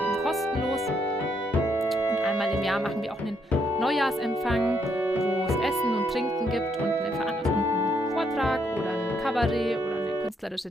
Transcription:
0.00 0.53 E2 medium
0.00 0.56 G4 medium
0.00 0.21 B5 loud
0.22 0.57 G5 loud
0.55 1.51 G2 medium
0.55 0.88 B4 medium
0.55 1.53 F#5 loud
0.55 frame drum soft
0.87 1.21 A4 medium
0.87 frame drum medium
1.20 1.56 B4 medium
1.20 frame drum medium
1.53 2.23 A2 medium
1.53 3.32 C#5 medium
1.53 3.16 E5 loud
1.53 frame drum medium
2.52 3.15 C#3 medium
2.52 frame drum soft
2.86 frame drum soft
3.19 frame drum medium
3.51 4.46 D3 medium
3.51 6.43 F#4 medium
3.51 4.13 A5 medium
3.51 frame drum medium
4.17 4.52 F#5 medium
4.50 5.51 F#3 medium
4.50 4.83 E5 medium
4.50 frame drum soft
4.83 5.18 D5 medium
4.83 frame drum medium
5.16 5.50 F#5 medium
5.16 frame drum medium
5.49 7.45 E3 medium
5.49 6.13 B5 loud
5.49 frame drum medium
6.14 6.46 G#5 medium
6.47 7.43 E4 medium
6.47 6.79 F#5 medium
6.47 frame drum soft
6.79 7.11 E5 medium
6.79 frame drum medium
7.12 7.43 G#5 medium
7.12 frame drum medium
7.44 8.42 A2 medium
7.44 8.45 D4 medium
7.44 8.08 A5 loud
7.44 frame drum medium
8.10 8.45 F#5 medium
8.43 9.44 A2 medium
8.43 9.42 E4 medium
8.43 8.76 E5 medium
8.43 frame drum soft
8.77 8.82 E5 medium
8.77 frame drum soft
8.81 9.42 C#5 medium
9.10 frame drum medium
9.42 10.29 D3 medium
9.42 10.29 F#4 medium
9.42 10.29 D5 medium
9.42 frame drum medium

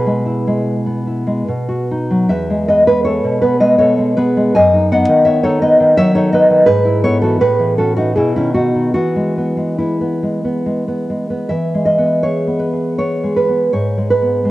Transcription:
0.00 1.43 B2 medium
0.00 1.85 G#4 medium
0.00 1.85 B4 medium
0.07 0.46 G#3 medium
0.26 1.06 E4 medium
0.47 1.26 G#3 medium
0.86 1.46 B3 medium
1.07 1.47 E4 soft
1.27 1.47 G#3 medium
1.48 2.27 B2 medium
1.69 2.29 F#4 medium
1.91 2.30 D#4 medium
2.11 2.30 F#3 medium
2.29 3.24 E2 medium
2.29 2.65 B4 medium
2.29 2.66 E5 medium
2.50 2.86 G#3 medium
2.68 3.41 B3 soft
2.68 2.86 B4 medium
2.68 2.86 D#5 medium
2.87 3.59 G#3 medium
2.87 3.04 G#4 medium
2.87 3.04 B4 loud
3.04 3.39 A4 medium
3.04 3.39 C#5 medium
3.24 3.78 B2 medium
3.42 4.16 B3 medium
3.42 3.59 G#4 medium
3.42 3.60 B4 medium
3.60 3.97 G#3 medium
3.60 3.78 B4 medium
3.60 3.78 D#5 medium
3.78 4.54 B2 medium
3.78 4.14 A4 medium
3.78 4.14 C#5 medium
3.98 4.36 G#3 medium
4.17 4.54 B3 medium
4.17 4.52 G#4 medium
4.17 4.52 B4 medium
4.37 4.54 G#3 medium
4.55 5.08 F#2 medium
4.55 4.88 D#5 medium
4.55 4.89 G#5 medium
4.74 5.43 D#4 medium
4.92 5.61 B3 medium
4.92 5.24 D#5 medium
4.92 5.24 F#5 medium
5.09 5.79 D#3 medium
5.25 5.42 C#5 medium
5.25 5.43 E5 loud
5.43 6.14 D#4 medium
5.43 5.60 A4 medium
5.43 5.61 C#5 medium
5.62 5.97 B3 medium
5.62 5.95 B4 medium
5.62 5.96 D#5 medium
5.80 6.49 D#3 medium
5.97 6.68 F#3 medium
5.97 6.14 C#5 medium
5.97 6.15 E5 loud
6.15 6.67 D#4 medium
6.15 6.32 A4 medium
6.15 6.32 C#5 loud
6.33 6.68 B3 medium
6.33 6.65 B4 medium
6.33 6.66 D#5 loud
6.50 6.66 D#3 medium
6.66 7.37 G#2 medium
6.66 7.00 G#4 medium
6.66 7.01 B4 loud
6.85 7.39 E4 medium
7.04 7.40 B3 medium
7.04 7.20 A4 medium
7.04 7.21 C#5 loud
7.22 7.40 E3 medium
7.22 7.39 F#4 medium
7.22 7.40 A4 medium
7.41 8.13 A2 medium
7.41 7.75 G#4 medium
7.41 7.76 B4 loud
7.60 7.96 E3 medium
7.78 8.15 C#4 medium
7.78 7.95 F#4 medium
7.78 7.96 A4 medium
7.96 8.15 E3 medium
7.96 8.14 D#4 medium
7.96 8.15 F#4 medium
8.16 8.92 B2 medium
8.16 8.34 E4 medium
8.16 8.34 G#4 medium
8.36 8.73 D#3 medium
8.36 8.54 C#4 medium
8.36 8.54 E4 medium
8.54 8.94 B3 medium
8.54 8.91 D#4 medium
8.54 8.92 F#4 medium
8.74 8.94 D#3 soft
8.94 11.45 E3 medium
8.94 9.36 B3 medium
8.94 9.74 F#4 medium
9.16 9.56 G#3 medium
9.37 9.78 B3 medium
9.57 10.22 G#3 soft
9.78 10.00 B3 soft
9.78 10.61 E4 medium
10.01 10.43 B3 soft
10.23 10.65 G#3 soft
10.44 10.87 B3 soft
10.66 11.09 G#3 soft
10.88 11.29 B3 soft
11.10 11.50 G#3 soft
11.30 11.49 B3 soft
11.49 13.70 E3 medium
11.49 11.85 E5 medium
11.74 12.85 G#3 soft
11.85 12.21 D#5 medium
11.98 12.46 B3 soft
12.23 12.72 G#4 soft
12.23 12.58 C#5 medium
12.47 12.97 B3 soft
12.59 12.96 B4 medium
12.73 13.74 G#4 soft
12.98 13.47 B3 soft
12.98 13.34 C#5 medium
13.24 13.74 G#3 soft
13.36 13.72 B4 medium
13.48 13.73 B3 soft
13.73 14.50 G#2 medium
13.73 14.08 C#5 medium
13.98 14.44 G#3 soft
14.10 14.50 B4 medium
14.22 14.50 B3 soft
14.45 14.50 G#3 soft

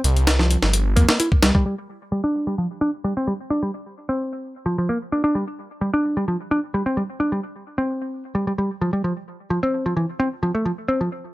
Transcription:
0.04 0.57 C2 loud
0.04 closed hi-hat medium
0.17 closed hi-hat soft
0.27 snare loud
0.27 closed hi-hat medium
0.39 0.84 F3 medium
0.39 snare soft
0.51 closed hi-hat medium
0.63 0.98 G1 loud
0.63 snare medium
0.73 closed hi-hat medium
0.96 1.05 F2 medium
0.96 1.07 A#3 medium
0.96 kick loud
0.96 closed hi-hat medium
1.09 1.19 A#3 medium
1.09 snare loud
1.20 1.28 E4 medium
1.20 closed hi-hat medium
1.32 kick medium
1.43 1.52 C2 medium
1.43 1.54 G3 medium
1.43 snare loud
1.43 closed hi-hat medium
1.55 1.65 G3 loud
1.55 kick medium
1.66 1.74 G3 medium
2.12 2.20 G3 medium
2.24 2.46 D4 loud
2.47 2.54 G3 medium
2.58 2.66 F3 medium
2.81 2.89 D4 loud
3.04 3.12 G3 medium
3.17 3.26 C4 medium
3.27 3.32 G3 medium
3.50 3.61 D4 medium
3.63 3.70 G3 medium
4.09 4.54 C4 medium
4.66 4.77 F3 medium
4.78 4.88 F3 medium
4.89 4.97 A#3 medium
5.12 5.23 D4 medium
5.24 5.34 D4 loud
5.35 5.43 G3 medium
5.81 5.89 G3 medium
5.94 6.15 D4 medium
6.17 6.24 G3 medium
6.28 6.36 F3 medium
6.51 6.59 D4 loud
6.74 6.82 G3 medium
6.86 6.96 C4 medium
6.97 7.02 G3 medium
7.20 7.31 D4 medium
7.32 7.39 G3 medium
7.78 8.23 C4 medium
8.35 8.46 G3 medium
8.47 8.52 G3 medium
8.58 8.69 G3 medium
8.81 8.92 F3 medium
8.93 9.03 G3 medium
9.04 9.12 F3 medium
9.50 9.58 F3 medium
9.63 9.85 C4 medium
9.86 9.93 F3 medium
9.97 10.05 E3 medium
10.20 10.28 C4 loud
10.43 10.51 F3 medium
10.55 10.65 A3 medium
10.65 10.70 F3 medium
10.88 11.00 C4 medium
11.01 11.08 F3 medium

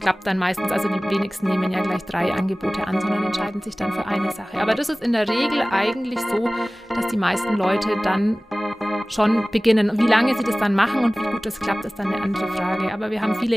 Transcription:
0.57 0.99 G#3 medium
0.57 0.99 D#4 medium
0.57 0.99 C#5 medium
1.02 1.23 G#3 medium
1.02 1.23 D#4 medium
1.02 1.23 C#5 medium
1.45 1.67 G#3 medium
1.45 1.67 D#4 medium
1.45 1.67 C#5 medium
1.75 1.96 G#3 medium
1.75 1.96 D#4 medium
1.75 1.97 C#5 loud
2.20 2.40 G#3 medium
2.20 2.40 D#4 medium
2.20 2.40 C#5 medium
2.63 2.84 G#3 medium
2.63 2.85 D#4 medium
2.63 2.85 C#5 medium
2.92 3.47 F#3 medium
2.92 3.47 D#4 medium
2.92 3.47 C#5 loud
3.81 4.02 F#3 medium
3.81 4.02 D#4 medium
3.81 4.02 C#5 medium
4.10 4.32 F#3 medium
4.10 4.32 D#4 medium
4.10 4.32 C#5 loud
4.55 4.75 F#3 medium
4.55 4.76 D#4 medium
4.55 4.76 C#5 medium
5.28 5.69 A#3 medium
5.28 5.69 F4 medium
5.28 5.69 C5 loud
5.73 5.93 A#3 medium
5.73 5.93 F4 medium
5.73 5.93 C5 medium
6.16 6.37 A#3 medium
6.16 6.37 F4 medium
6.16 6.38 C5 medium
6.45 6.67 A#3 medium
6.45 6.67 F4 medium
6.45 6.67 C5 loud
6.90 7.11 A#3 medium
6.90 7.11 F4 medium
6.90 7.11 C5 medium
7.34 7.55 A#3 medium
7.34 7.55 F4 medium
7.34 7.55 C5 medium
7.63 8.18 G#3 medium
7.63 8.18 D#4 medium
7.63 8.18 C5 loud
8.51 8.73 G#3 medium
8.51 8.73 D#4 medium
8.51 8.73 C5 medium
8.81 9.02 G#3 medium
8.81 9.02 D#4 medium
8.81 9.02 C5 loud
9.26 9.46 G#3 medium
9.26 9.46 D#4 medium
9.26 9.46 C5 medium
9.98 10.40 G#3 medium
9.98 10.40 D#4 medium
9.98 10.40 C#5 loud
10.43 10.64 G#3 medium
10.43 10.64 D#4 medium
10.43 10.64 C#5 medium
10.87 11.08 G#3 medium
10.87 11.08 D#4 medium
10.87 11.08 C#5 medium
11.16 11.37 G#3 medium
11.16 11.38 D#4 medium
11.16 11.38 C#5 loud
11.61 11.81 G#3 medium
11.61 11.81 D#4 medium
11.61 11.82 C#5 medium
12.04 12.26 G#3 medium
12.04 12.26 D#4 medium
12.04 12.26 C#5 medium
12.34 12.88 F#3 medium
12.34 12.88 D#4 medium
12.34 12.89 C#5 loud
13.22 13.43 F#3 medium
13.22 13.43 D#4 medium
13.22 13.44 C#5 medium

